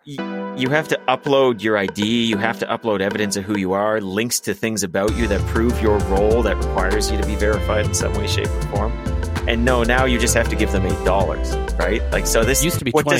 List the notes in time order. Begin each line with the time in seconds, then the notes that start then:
0.18 G3 B3 E4 B4
0.65 G3 B3 E4 B4, cross-stick
1.26 cross-stick
1.88 cross-stick
2.02 cross-stick
2.32 G3 B3 E4 B4, cross-stick
3.10 G3 B3 E4 B4, cross-stick
3.55 cross-stick
5.08 D2 D3 F3 A3 C4 D4 F4 A4, kick, crash, low conga, shaker
5.39 F4 A4, mid tom, high conga, shaker
5.55 F3 C4 D4 A4 C5, cross-stick, high conga, shaker
5.69 G4 A4 D5, low conga, shaker
5.87 mid tom
6.00 C2 A4 C5, kick, open hi-hat, shaker
6.16 cross-stick, high conga, shaker
6.30 C2 F4 A4 D5, kick, low conga, shaker
6.61 G4 A4 C5, high conga, shaker
6.78 A1, cross-stick, shaker
6.92 G4, cross-stick, clap, shaker
7.09 C2 B4 D5
7.22 F3 C4 D4 A4 B4 D5, cross-stick, open hi-hat, high conga, shaker
7.39 C2, shaker
7.53 F2 F3 C4 E4 F4 A4 C5 E5, kick, low conga, shaker
7.84 F4 A4, mid tom, high conga, shaker
8.00 F2 F3 C4 E4 A4 C5, kick, cross-stick, high conga, shaker
8.14 A4 D5, low conga, shaker
8.31 mid tom
8.45 A4 C5, kick, cross-stick, open hi-hat, shaker
8.61 high conga, shaker
8.75 A4 D5, kick, low conga, shaker
9.06 E2 A4 C5, kick, high conga, shaker
9.23 cross-stick, shaker
9.36 F4 A4, kick, cross-stick, clap, shaker
9.53 C2
9.67 F4 A4, open hi-hat, high conga, shaker
9.84 G1 A4 C5, shaker
9.98 C2 G3 C4 E4 G4 A4 C5, kick, low conga, shaker
10.29 G4 B4, mid tom, high conga, shaker
10.45 G3 C4 E4 A4 B4 C5, cross-stick, high conga, shaker
10.59 G4 B4 D5, low conga, shaker
10.76 mid tom
10.90 B1 A4 C5, kick, open hi-hat, shaker
11.06 cross-stick, high conga, shaker
11.20 B1 E4 B4 D5, kick, low conga, shaker
11.51 G4 A4 C5, high conga, shaker
11.68 A1, cross-stick, shaker
11.81 B4, cross-stick, clap, shaker
11.98 C2 B4 D5
12.12 F1 F3 A3 C4 E4 A4 D5 E5, cross-stick, open hi-hat, high conga, shaker
12.29 shaker
12.43 C5, kick, low conga, shaker
12.73 F4 A4, mid tom, high conga, shaker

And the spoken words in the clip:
you you have to upload your ID. You have to upload evidence of who you are, links to things about you that prove your role that requires you to be verified in some way, shape, or form. And no, now you just have to give them eight dollars, right? Like so. This used to be what twenty.